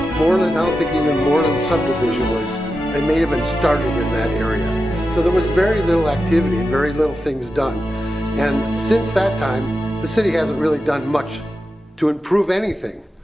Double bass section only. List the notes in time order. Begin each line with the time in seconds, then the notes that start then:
0.12 A1
0.63 A1
0.90 A1
1.16 A1
1.42 A1
1.69 A1
1.95 A1
2.21 A1
2.74 A1
7.43 A1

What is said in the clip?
Moreland, I don't think even Moreland subdivision was, it may have been started in that area. So there was very little activity and very little things done. And since that time, the city hasn't really done much to improve anything